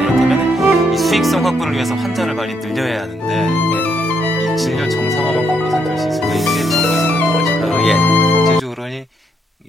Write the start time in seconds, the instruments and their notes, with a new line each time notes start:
Already playing: grand piano B1 G3 D4 G4, cello D4
0.08 grand piano C2 C4 E4 G4, viola G3, cello C4, violin E5
0.35 cello E4
0.59 grand piano E2 C4 E4 A4, viola A3, cello G4, violin C5
0.72 cello F4
0.99 cello E4
1.10 grand piano E2 B3 E4 G#4, viola B3, cello D4, violin B4
1.37 cello B3
1.63 grand piano A2, viola A3, cello B3, violin E5
2.16 cello A3, grand piano C4 E4 A4
2.69 grand piano C4 E4 A4
3.22 grand piano A2, cello E3, viola A4, violin A5
3.35 grand piano E3
3.47 grand piano C4, violin C6
3.60 grand piano E4
3.72 cello E3, viola A4, grand piano C5, violin E6
3.85 grand piano E4, violin D6
3.97 grand piano E5
4.09 grand piano C6, violin C6
4.22 grand piano E5, violin B5
4.35 grand piano C5
4.47 grand piano E4, violin A5
4.60 grand piano C4
4.72 grand piano A2, cello D#3, viola F#4, violin B5
4.86 grand piano A3
4.98 grand piano B3
5.11 grand piano F#4
5.24 grand piano D#5
5.35 grand piano B4
5.49 grand piano F#5
5.61 grand piano D#6
5.73 viola D#4, grand piano F#5
5.85 grand piano B4
5.98 grand piano D#5
6.10 grand piano F#4
6.22 grand piano G#2, cello E3, viola D4, violin B5
6.35 grand piano G#3
6.46 grand piano B3, violin D6
6.59 grand piano E4
6.71 grand piano D5, violin F6
6.84 grand piano B4, violin E6
6.96 grand piano E5
7.09 violin D6, grand piano D6
7.21 grand piano E5, violin C6
7.34 grand piano B4
7.46 grand piano D5, violin B5
7.60 grand piano E4
7.71 grand piano A2, cello E3, viola C4, violin C6
7.84 grand piano E3
7.96 grand piano A3
8.08 grand piano E4
8.21 grand piano C5
8.34 grand piano A4
8.46 grand piano E5